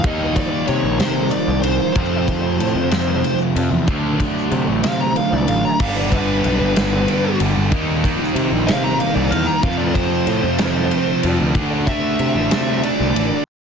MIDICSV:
0, 0, Header, 1, 6, 480
1, 0, Start_track
1, 0, Tempo, 640342
1, 28, Time_signature, 6, 3, 24, 8
1, 10075, End_track
2, 0, Start_track
2, 0, Title_t, "Lead electric guitar"
2, 0, Program_c, 0, 29
2, 43, Note_on_c, 0, 75, 86
2, 268, Note_off_c, 0, 75, 0
2, 273, Note_on_c, 0, 74, 84
2, 501, Note_off_c, 0, 74, 0
2, 504, Note_on_c, 0, 73, 92
2, 738, Note_off_c, 0, 73, 0
2, 745, Note_on_c, 0, 72, 91
2, 979, Note_off_c, 0, 72, 0
2, 987, Note_on_c, 0, 74, 86
2, 1208, Note_off_c, 0, 74, 0
2, 1211, Note_on_c, 0, 72, 81
2, 1441, Note_off_c, 0, 72, 0
2, 1450, Note_on_c, 0, 72, 98
2, 2532, Note_off_c, 0, 72, 0
2, 3626, Note_on_c, 0, 77, 112
2, 3742, Note_off_c, 0, 77, 0
2, 3750, Note_on_c, 0, 82, 88
2, 3864, Note_off_c, 0, 82, 0
2, 3870, Note_on_c, 0, 77, 80
2, 3984, Note_off_c, 0, 77, 0
2, 3994, Note_on_c, 0, 74, 78
2, 4106, Note_off_c, 0, 74, 0
2, 4110, Note_on_c, 0, 77, 92
2, 4224, Note_off_c, 0, 77, 0
2, 4235, Note_on_c, 0, 82, 85
2, 4346, Note_off_c, 0, 82, 0
2, 4352, Note_on_c, 0, 77, 84
2, 4465, Note_off_c, 0, 77, 0
2, 4470, Note_on_c, 0, 74, 84
2, 4584, Note_off_c, 0, 74, 0
2, 4598, Note_on_c, 0, 71, 91
2, 5521, Note_off_c, 0, 71, 0
2, 6502, Note_on_c, 0, 77, 109
2, 6619, Note_off_c, 0, 77, 0
2, 6622, Note_on_c, 0, 82, 87
2, 6734, Note_on_c, 0, 77, 90
2, 6739, Note_off_c, 0, 82, 0
2, 6853, Note_off_c, 0, 77, 0
2, 6853, Note_on_c, 0, 74, 84
2, 6976, Note_off_c, 0, 74, 0
2, 6976, Note_on_c, 0, 77, 89
2, 7096, Note_off_c, 0, 77, 0
2, 7097, Note_on_c, 0, 82, 85
2, 7216, Note_off_c, 0, 82, 0
2, 7219, Note_on_c, 0, 77, 87
2, 7327, Note_off_c, 0, 77, 0
2, 7327, Note_on_c, 0, 74, 101
2, 7449, Note_on_c, 0, 72, 106
2, 7451, Note_off_c, 0, 74, 0
2, 8387, Note_off_c, 0, 72, 0
2, 8898, Note_on_c, 0, 76, 98
2, 9601, Note_off_c, 0, 76, 0
2, 9625, Note_on_c, 0, 74, 98
2, 10075, Note_off_c, 0, 74, 0
2, 10075, End_track
3, 0, Start_track
3, 0, Title_t, "Overdriven electric guitar"
3, 0, Program_c, 1, 29
3, 38, Note_on_c, 1, 51, 92
3, 42, Note_on_c, 1, 55, 95
3, 45, Note_on_c, 1, 58, 99
3, 51, Note_on_c, 1, 63, 104
3, 1458, Note_off_c, 1, 51, 0
3, 1460, Note_off_c, 1, 55, 0
3, 1461, Note_off_c, 1, 58, 0
3, 1464, Note_off_c, 1, 63, 0
3, 1473, Note_on_c, 1, 41, 89
3, 1483, Note_on_c, 1, 48, 89
3, 1487, Note_on_c, 1, 53, 104
3, 1491, Note_on_c, 1, 57, 98
3, 1495, Note_on_c, 1, 60, 94
3, 2895, Note_off_c, 1, 41, 0
3, 2898, Note_off_c, 1, 48, 0
3, 2901, Note_on_c, 1, 50, 88
3, 2902, Note_off_c, 1, 53, 0
3, 2903, Note_off_c, 1, 57, 0
3, 2906, Note_off_c, 1, 60, 0
3, 2909, Note_on_c, 1, 54, 97
3, 2915, Note_on_c, 1, 57, 86
3, 2919, Note_on_c, 1, 62, 106
3, 4328, Note_off_c, 1, 50, 0
3, 4332, Note_off_c, 1, 54, 0
3, 4335, Note_off_c, 1, 57, 0
3, 4337, Note_off_c, 1, 62, 0
3, 4342, Note_on_c, 1, 43, 82
3, 4348, Note_on_c, 1, 50, 83
3, 4351, Note_on_c, 1, 55, 90
3, 4357, Note_on_c, 1, 59, 90
3, 4361, Note_on_c, 1, 62, 96
3, 5768, Note_off_c, 1, 43, 0
3, 5771, Note_off_c, 1, 50, 0
3, 5772, Note_off_c, 1, 55, 0
3, 5775, Note_off_c, 1, 59, 0
3, 5777, Note_off_c, 1, 62, 0
3, 5785, Note_on_c, 1, 51, 84
3, 5788, Note_on_c, 1, 55, 91
3, 5793, Note_on_c, 1, 58, 94
3, 5798, Note_on_c, 1, 63, 98
3, 7209, Note_off_c, 1, 51, 0
3, 7211, Note_off_c, 1, 55, 0
3, 7213, Note_off_c, 1, 58, 0
3, 7215, Note_off_c, 1, 63, 0
3, 7216, Note_on_c, 1, 53, 89
3, 7224, Note_on_c, 1, 57, 93
3, 7227, Note_on_c, 1, 60, 94
3, 7230, Note_on_c, 1, 65, 92
3, 8646, Note_off_c, 1, 53, 0
3, 8650, Note_off_c, 1, 57, 0
3, 8651, Note_off_c, 1, 60, 0
3, 8653, Note_off_c, 1, 65, 0
3, 8658, Note_on_c, 1, 50, 86
3, 8665, Note_on_c, 1, 57, 88
3, 8668, Note_on_c, 1, 62, 97
3, 8671, Note_on_c, 1, 66, 96
3, 10075, Note_off_c, 1, 50, 0
3, 10075, Note_off_c, 1, 57, 0
3, 10075, Note_off_c, 1, 62, 0
3, 10075, Note_off_c, 1, 66, 0
3, 10075, End_track
4, 0, Start_track
4, 0, Title_t, "Distorted electric guitar"
4, 0, Program_c, 2, 30
4, 4347, Note_on_c, 2, 43, 86
4, 4350, Note_on_c, 2, 50, 99
4, 4353, Note_on_c, 2, 55, 99
4, 4571, Note_off_c, 2, 43, 0
4, 4577, Note_off_c, 2, 50, 0
4, 4580, Note_on_c, 2, 43, 80
4, 4585, Note_off_c, 2, 55, 0
4, 4586, Note_on_c, 2, 50, 86
4, 4588, Note_on_c, 2, 55, 85
4, 5062, Note_off_c, 2, 50, 0
4, 5064, Note_off_c, 2, 43, 0
4, 5069, Note_off_c, 2, 55, 0
4, 5071, Note_on_c, 2, 50, 96
4, 5073, Note_on_c, 2, 43, 84
4, 5078, Note_on_c, 2, 55, 99
4, 5293, Note_off_c, 2, 43, 0
4, 5299, Note_off_c, 2, 50, 0
4, 5302, Note_off_c, 2, 55, 0
4, 5302, Note_on_c, 2, 43, 82
4, 5308, Note_on_c, 2, 50, 97
4, 5311, Note_on_c, 2, 55, 95
4, 5538, Note_off_c, 2, 43, 0
4, 5542, Note_off_c, 2, 50, 0
4, 5544, Note_off_c, 2, 55, 0
4, 5547, Note_on_c, 2, 43, 81
4, 5551, Note_on_c, 2, 50, 90
4, 5553, Note_on_c, 2, 55, 87
4, 5771, Note_off_c, 2, 43, 0
4, 5773, Note_off_c, 2, 50, 0
4, 5773, Note_off_c, 2, 55, 0
4, 5786, Note_on_c, 2, 51, 94
4, 5788, Note_on_c, 2, 58, 106
4, 5790, Note_on_c, 2, 63, 101
4, 6014, Note_off_c, 2, 51, 0
4, 6019, Note_off_c, 2, 58, 0
4, 6019, Note_off_c, 2, 63, 0
4, 6023, Note_on_c, 2, 51, 80
4, 6028, Note_on_c, 2, 58, 84
4, 6028, Note_on_c, 2, 63, 93
4, 6493, Note_off_c, 2, 51, 0
4, 6498, Note_off_c, 2, 58, 0
4, 6502, Note_on_c, 2, 51, 93
4, 6503, Note_off_c, 2, 63, 0
4, 6507, Note_on_c, 2, 58, 96
4, 6512, Note_on_c, 2, 63, 111
4, 6736, Note_off_c, 2, 51, 0
4, 6740, Note_off_c, 2, 58, 0
4, 6742, Note_off_c, 2, 63, 0
4, 6745, Note_on_c, 2, 51, 91
4, 6749, Note_on_c, 2, 58, 85
4, 6751, Note_on_c, 2, 63, 93
4, 6970, Note_off_c, 2, 51, 0
4, 6972, Note_off_c, 2, 58, 0
4, 6976, Note_off_c, 2, 63, 0
4, 6979, Note_on_c, 2, 51, 76
4, 6981, Note_on_c, 2, 58, 89
4, 6985, Note_on_c, 2, 63, 96
4, 7206, Note_off_c, 2, 51, 0
4, 7208, Note_off_c, 2, 58, 0
4, 7209, Note_off_c, 2, 63, 0
4, 7220, Note_on_c, 2, 41, 100
4, 7222, Note_on_c, 2, 48, 111
4, 7230, Note_on_c, 2, 53, 101
4, 7448, Note_off_c, 2, 41, 0
4, 7454, Note_off_c, 2, 48, 0
4, 7457, Note_on_c, 2, 41, 77
4, 7459, Note_off_c, 2, 53, 0
4, 7463, Note_on_c, 2, 48, 88
4, 7468, Note_on_c, 2, 53, 85
4, 7926, Note_off_c, 2, 41, 0
4, 7926, Note_off_c, 2, 48, 0
4, 7930, Note_off_c, 2, 53, 0
4, 7935, Note_on_c, 2, 41, 92
4, 7935, Note_on_c, 2, 48, 106
4, 7939, Note_on_c, 2, 53, 92
4, 8163, Note_off_c, 2, 41, 0
4, 8168, Note_off_c, 2, 48, 0
4, 8172, Note_off_c, 2, 53, 0
4, 8172, Note_on_c, 2, 41, 91
4, 8177, Note_on_c, 2, 48, 102
4, 8181, Note_on_c, 2, 53, 96
4, 8400, Note_off_c, 2, 41, 0
4, 8406, Note_off_c, 2, 48, 0
4, 8409, Note_on_c, 2, 41, 82
4, 8411, Note_off_c, 2, 53, 0
4, 8415, Note_on_c, 2, 48, 91
4, 8420, Note_on_c, 2, 53, 91
4, 8642, Note_off_c, 2, 41, 0
4, 8645, Note_off_c, 2, 48, 0
4, 8648, Note_off_c, 2, 53, 0
4, 8655, Note_on_c, 2, 50, 93
4, 8659, Note_on_c, 2, 57, 98
4, 8659, Note_on_c, 2, 62, 116
4, 8892, Note_off_c, 2, 50, 0
4, 8897, Note_off_c, 2, 57, 0
4, 8898, Note_off_c, 2, 62, 0
4, 8901, Note_on_c, 2, 50, 80
4, 8906, Note_on_c, 2, 57, 79
4, 8907, Note_on_c, 2, 62, 85
4, 9375, Note_off_c, 2, 50, 0
4, 9382, Note_off_c, 2, 57, 0
4, 9384, Note_on_c, 2, 50, 98
4, 9385, Note_off_c, 2, 62, 0
4, 9391, Note_on_c, 2, 57, 103
4, 9394, Note_on_c, 2, 62, 112
4, 9613, Note_off_c, 2, 50, 0
4, 9615, Note_off_c, 2, 57, 0
4, 9622, Note_on_c, 2, 50, 98
4, 9623, Note_off_c, 2, 62, 0
4, 9624, Note_on_c, 2, 57, 94
4, 9632, Note_on_c, 2, 62, 99
4, 9854, Note_off_c, 2, 50, 0
4, 9862, Note_off_c, 2, 57, 0
4, 9863, Note_on_c, 2, 50, 77
4, 9865, Note_off_c, 2, 62, 0
4, 9871, Note_on_c, 2, 57, 81
4, 9874, Note_on_c, 2, 62, 91
4, 10075, Note_off_c, 2, 50, 0
4, 10075, Note_off_c, 2, 57, 0
4, 10075, Note_off_c, 2, 62, 0
4, 10075, End_track
5, 0, Start_track
5, 0, Title_t, "Picked electric bass"
5, 0, Program_c, 3, 34
5, 29, Note_on_c, 3, 39, 99
5, 253, Note_off_c, 3, 39, 0
5, 514, Note_on_c, 3, 48, 93
5, 622, Note_off_c, 3, 48, 0
5, 626, Note_on_c, 3, 34, 87
5, 739, Note_off_c, 3, 34, 0
5, 744, Note_on_c, 3, 48, 101
5, 971, Note_off_c, 3, 48, 0
5, 1107, Note_on_c, 3, 36, 94
5, 1216, Note_off_c, 3, 36, 0
5, 1221, Note_on_c, 3, 36, 93
5, 1336, Note_off_c, 3, 36, 0
5, 1468, Note_on_c, 3, 41, 103
5, 1918, Note_off_c, 3, 41, 0
5, 1940, Note_on_c, 3, 45, 88
5, 2056, Note_off_c, 3, 45, 0
5, 2062, Note_on_c, 3, 41, 92
5, 2177, Note_off_c, 3, 41, 0
5, 2183, Note_on_c, 3, 41, 92
5, 2410, Note_off_c, 3, 41, 0
5, 2667, Note_on_c, 3, 41, 91
5, 2779, Note_off_c, 3, 41, 0
5, 2783, Note_on_c, 3, 40, 86
5, 2897, Note_off_c, 3, 40, 0
5, 2911, Note_on_c, 3, 38, 91
5, 3134, Note_off_c, 3, 38, 0
5, 3385, Note_on_c, 3, 48, 83
5, 3498, Note_off_c, 3, 48, 0
5, 3509, Note_on_c, 3, 33, 82
5, 3620, Note_off_c, 3, 33, 0
5, 3628, Note_on_c, 3, 48, 90
5, 3852, Note_off_c, 3, 48, 0
5, 3993, Note_on_c, 3, 36, 92
5, 4102, Note_off_c, 3, 36, 0
5, 4106, Note_on_c, 3, 33, 83
5, 4218, Note_off_c, 3, 33, 0
5, 4350, Note_on_c, 3, 31, 104
5, 4798, Note_off_c, 3, 31, 0
5, 4833, Note_on_c, 3, 35, 90
5, 4941, Note_off_c, 3, 35, 0
5, 4944, Note_on_c, 3, 31, 95
5, 5057, Note_off_c, 3, 31, 0
5, 5067, Note_on_c, 3, 31, 91
5, 5291, Note_off_c, 3, 31, 0
5, 5550, Note_on_c, 3, 31, 84
5, 5659, Note_off_c, 3, 31, 0
5, 5674, Note_on_c, 3, 31, 86
5, 5782, Note_off_c, 3, 31, 0
5, 5787, Note_on_c, 3, 39, 96
5, 6010, Note_off_c, 3, 39, 0
5, 6261, Note_on_c, 3, 48, 84
5, 6374, Note_off_c, 3, 48, 0
5, 6387, Note_on_c, 3, 34, 93
5, 6498, Note_off_c, 3, 34, 0
5, 6512, Note_on_c, 3, 48, 100
5, 6733, Note_off_c, 3, 48, 0
5, 6863, Note_on_c, 3, 36, 91
5, 6975, Note_off_c, 3, 36, 0
5, 6981, Note_on_c, 3, 40, 90
5, 7095, Note_off_c, 3, 40, 0
5, 7223, Note_on_c, 3, 41, 108
5, 7673, Note_off_c, 3, 41, 0
5, 7697, Note_on_c, 3, 45, 89
5, 7813, Note_off_c, 3, 45, 0
5, 7820, Note_on_c, 3, 41, 103
5, 7934, Note_off_c, 3, 41, 0
5, 7946, Note_on_c, 3, 41, 98
5, 8170, Note_off_c, 3, 41, 0
5, 8425, Note_on_c, 3, 41, 86
5, 8537, Note_off_c, 3, 41, 0
5, 8546, Note_on_c, 3, 38, 91
5, 8657, Note_off_c, 3, 38, 0
5, 8661, Note_on_c, 3, 38, 98
5, 8888, Note_off_c, 3, 38, 0
5, 9140, Note_on_c, 3, 48, 92
5, 9255, Note_off_c, 3, 48, 0
5, 9259, Note_on_c, 3, 33, 84
5, 9374, Note_off_c, 3, 33, 0
5, 9379, Note_on_c, 3, 48, 93
5, 9608, Note_off_c, 3, 48, 0
5, 9746, Note_on_c, 3, 36, 90
5, 9852, Note_off_c, 3, 36, 0
5, 9856, Note_on_c, 3, 33, 89
5, 9974, Note_off_c, 3, 33, 0
5, 10075, End_track
6, 0, Start_track
6, 0, Title_t, "Drums"
6, 29, Note_on_c, 9, 51, 99
6, 31, Note_on_c, 9, 36, 111
6, 104, Note_off_c, 9, 51, 0
6, 106, Note_off_c, 9, 36, 0
6, 270, Note_on_c, 9, 36, 75
6, 271, Note_on_c, 9, 51, 82
6, 345, Note_off_c, 9, 36, 0
6, 346, Note_off_c, 9, 51, 0
6, 506, Note_on_c, 9, 51, 81
6, 581, Note_off_c, 9, 51, 0
6, 747, Note_on_c, 9, 51, 96
6, 753, Note_on_c, 9, 38, 111
6, 822, Note_off_c, 9, 51, 0
6, 828, Note_off_c, 9, 38, 0
6, 983, Note_on_c, 9, 51, 74
6, 1058, Note_off_c, 9, 51, 0
6, 1225, Note_on_c, 9, 51, 75
6, 1300, Note_off_c, 9, 51, 0
6, 1465, Note_on_c, 9, 51, 98
6, 1467, Note_on_c, 9, 36, 110
6, 1540, Note_off_c, 9, 51, 0
6, 1542, Note_off_c, 9, 36, 0
6, 1708, Note_on_c, 9, 36, 74
6, 1711, Note_on_c, 9, 51, 71
6, 1783, Note_off_c, 9, 36, 0
6, 1786, Note_off_c, 9, 51, 0
6, 1950, Note_on_c, 9, 51, 77
6, 2025, Note_off_c, 9, 51, 0
6, 2184, Note_on_c, 9, 51, 93
6, 2190, Note_on_c, 9, 38, 109
6, 2259, Note_off_c, 9, 51, 0
6, 2265, Note_off_c, 9, 38, 0
6, 2430, Note_on_c, 9, 51, 69
6, 2505, Note_off_c, 9, 51, 0
6, 2671, Note_on_c, 9, 51, 71
6, 2746, Note_off_c, 9, 51, 0
6, 2907, Note_on_c, 9, 36, 114
6, 2907, Note_on_c, 9, 51, 92
6, 2982, Note_off_c, 9, 36, 0
6, 2982, Note_off_c, 9, 51, 0
6, 3146, Note_on_c, 9, 36, 79
6, 3149, Note_on_c, 9, 51, 72
6, 3221, Note_off_c, 9, 36, 0
6, 3224, Note_off_c, 9, 51, 0
6, 3384, Note_on_c, 9, 51, 72
6, 3459, Note_off_c, 9, 51, 0
6, 3625, Note_on_c, 9, 51, 100
6, 3631, Note_on_c, 9, 38, 108
6, 3700, Note_off_c, 9, 51, 0
6, 3706, Note_off_c, 9, 38, 0
6, 3867, Note_on_c, 9, 51, 72
6, 3942, Note_off_c, 9, 51, 0
6, 4107, Note_on_c, 9, 51, 76
6, 4182, Note_off_c, 9, 51, 0
6, 4347, Note_on_c, 9, 36, 111
6, 4348, Note_on_c, 9, 49, 100
6, 4422, Note_off_c, 9, 36, 0
6, 4423, Note_off_c, 9, 49, 0
6, 4586, Note_on_c, 9, 36, 81
6, 4589, Note_on_c, 9, 51, 79
6, 4661, Note_off_c, 9, 36, 0
6, 4664, Note_off_c, 9, 51, 0
6, 4828, Note_on_c, 9, 51, 76
6, 4903, Note_off_c, 9, 51, 0
6, 5070, Note_on_c, 9, 51, 99
6, 5076, Note_on_c, 9, 38, 111
6, 5145, Note_off_c, 9, 51, 0
6, 5150, Note_off_c, 9, 38, 0
6, 5307, Note_on_c, 9, 51, 81
6, 5382, Note_off_c, 9, 51, 0
6, 5547, Note_on_c, 9, 51, 80
6, 5622, Note_off_c, 9, 51, 0
6, 5784, Note_on_c, 9, 51, 109
6, 5786, Note_on_c, 9, 36, 109
6, 5859, Note_off_c, 9, 51, 0
6, 5861, Note_off_c, 9, 36, 0
6, 6027, Note_on_c, 9, 36, 77
6, 6033, Note_on_c, 9, 51, 74
6, 6102, Note_off_c, 9, 36, 0
6, 6108, Note_off_c, 9, 51, 0
6, 6267, Note_on_c, 9, 51, 81
6, 6342, Note_off_c, 9, 51, 0
6, 6509, Note_on_c, 9, 51, 93
6, 6515, Note_on_c, 9, 38, 105
6, 6584, Note_off_c, 9, 51, 0
6, 6590, Note_off_c, 9, 38, 0
6, 6745, Note_on_c, 9, 51, 75
6, 6820, Note_off_c, 9, 51, 0
6, 6986, Note_on_c, 9, 51, 71
6, 7061, Note_off_c, 9, 51, 0
6, 7220, Note_on_c, 9, 36, 117
6, 7220, Note_on_c, 9, 51, 94
6, 7295, Note_off_c, 9, 36, 0
6, 7295, Note_off_c, 9, 51, 0
6, 7459, Note_on_c, 9, 36, 77
6, 7462, Note_on_c, 9, 51, 70
6, 7534, Note_off_c, 9, 36, 0
6, 7537, Note_off_c, 9, 51, 0
6, 7697, Note_on_c, 9, 51, 74
6, 7772, Note_off_c, 9, 51, 0
6, 7934, Note_on_c, 9, 51, 105
6, 7940, Note_on_c, 9, 38, 108
6, 8009, Note_off_c, 9, 51, 0
6, 8015, Note_off_c, 9, 38, 0
6, 8179, Note_on_c, 9, 51, 76
6, 8254, Note_off_c, 9, 51, 0
6, 8420, Note_on_c, 9, 51, 74
6, 8495, Note_off_c, 9, 51, 0
6, 8658, Note_on_c, 9, 36, 110
6, 8658, Note_on_c, 9, 51, 103
6, 8733, Note_off_c, 9, 36, 0
6, 8733, Note_off_c, 9, 51, 0
6, 8898, Note_on_c, 9, 36, 80
6, 8901, Note_on_c, 9, 51, 76
6, 8973, Note_off_c, 9, 36, 0
6, 8976, Note_off_c, 9, 51, 0
6, 9139, Note_on_c, 9, 51, 82
6, 9214, Note_off_c, 9, 51, 0
6, 9379, Note_on_c, 9, 51, 99
6, 9385, Note_on_c, 9, 38, 112
6, 9453, Note_off_c, 9, 51, 0
6, 9459, Note_off_c, 9, 38, 0
6, 9620, Note_on_c, 9, 51, 79
6, 9695, Note_off_c, 9, 51, 0
6, 9866, Note_on_c, 9, 51, 74
6, 9941, Note_off_c, 9, 51, 0
6, 10075, End_track
0, 0, End_of_file